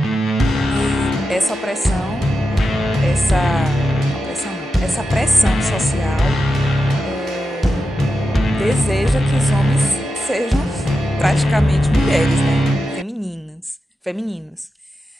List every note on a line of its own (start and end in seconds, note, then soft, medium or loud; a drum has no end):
0.03 0.38 A2 medium
0.03 0.39 A3 loud
0.40 1.08 C#1 loud
0.40 1.11 C#2 medium
0.40 1.11 C#3 loud
0.40 kick loud
0.40 crash loud
0.76 ride medium
1.12 ride loud
1.49 ride medium
1.85 kick loud
1.85 snare loud
1.85 ride loud
2.21 2.54 C#1 medium
2.21 2.51 C#2 medium
2.21 ride medium
2.57 2.91 A1 medium
2.57 2.93 A2 medium
2.57 2.93 A3 loud
2.57 kick loud
2.57 ride loud
2.94 3.27 C#1 medium
2.94 3.23 C#2 medium
2.94 ride medium
3.30 3.98 C#1 medium
3.30 4.01 C#2 loud
3.30 4.01 C#3 loud
3.30 kick loud
3.30 ride loud
3.66 ride medium
4.02 ride loud
4.38 ride medium
4.74 kick loud
4.74 snare loud
4.74 ride loud
5.10 5.44 C#1 medium
5.10 5.39 C#2 medium
5.10 ride medium
5.45 5.80 A1 loud
5.45 5.81 A2 medium
5.45 5.81 A3 loud
5.45 kick loud
5.45 ride loud
5.82 6.16 C#1 medium
5.82 6.11 C#2 medium
5.82 ride medium
6.18 6.87 C#1 medium
6.18 6.89 C#2 loud
6.18 6.90 C#3 loud
6.18 kick loud
6.18 crash loud
6.55 ride medium
6.90 ride loud
7.27 ride medium
7.63 kick loud
7.63 snare loud
7.63 ride loud
7.98 8.33 C#1 medium
7.98 8.27 C#2 medium
7.98 ride medium
8.34 8.69 A1 loud
8.34 8.70 A2 loud
8.34 8.70 A3 loud
8.34 kick loud
8.34 ride medium
8.70 9.05 C#1 medium
8.70 8.99 C#2 medium
8.70 ride medium
9.06 9.75 C#1 loud
9.06 9.77 C#2 loud
9.06 9.78 C#3 loud
9.06 kick loud
9.06 ride loud
9.44 ride medium
9.79 ride loud
10.16 ride medium
10.52 kick loud
10.52 snare loud
10.52 ride loud
10.87 11.21 C#1 medium
10.87 11.16 C#2 medium
10.87 ride medium
11.22 11.91 D1 loud
11.22 11.94 D2 medium
11.22 11.94 D3 loud
11.22 snare medium
11.59 mid tom loud
11.77 floor tom medium
11.94 12.63 C#1 medium
11.94 12.65 C#2 loud
11.94 12.66 C#3 loud
11.94 kick loud
11.94 ride loud
11.94 crash loud
12.31 ride medium
12.66 ride loud